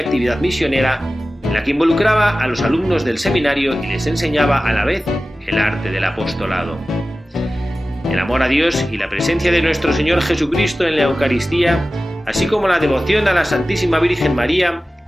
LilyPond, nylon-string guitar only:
\new Staff \with { instrumentName = "Nylon-string guitar" } { \time 4/4 \key d \major \tempo 4 = 132 <d a d' fis'>8 r4 <b, d gis b e'>8 r4 <b, d gis b e'>8 r8 | <e a cis' e'>8 r4 <cis gis b f' gis'>8 r4 <cis gis b eis' gis'>8 r8 | <fis ais cis' e'>8 r4 <b, fis b d' fis'>8 r4 <b, fis b d' fis'>8 r8 | <e a cis' e'>8 r4 <e a cis' e'>8 r4 <e a cis' e'>8 r8 |
<b, fis b d' fis'>8 r4 <c e g c' e'>8 r4 <c e g c' e'>8 r8 | <cis e a cis' e'>8 r4 <d a c' fis'>8 r4 <d a c' fis'>8 r8 | <b, d g b g'>8 r4 <e a cis' e'>8 r4 <e a cis' e'>8 r8 | <d a d' fis'>8 r4 <d a d' fis'>8 r4 <d a d' fis'>8 r8 | }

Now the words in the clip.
actividad misionera en la que involucraba a los alumnos del seminario y les enseñaba a la vez el arte del apostolado. El amor a Dios y la presencia de nuestro Señor Jesucristo en la Eucaristía, así como la devoción a la Santísima Virgen María,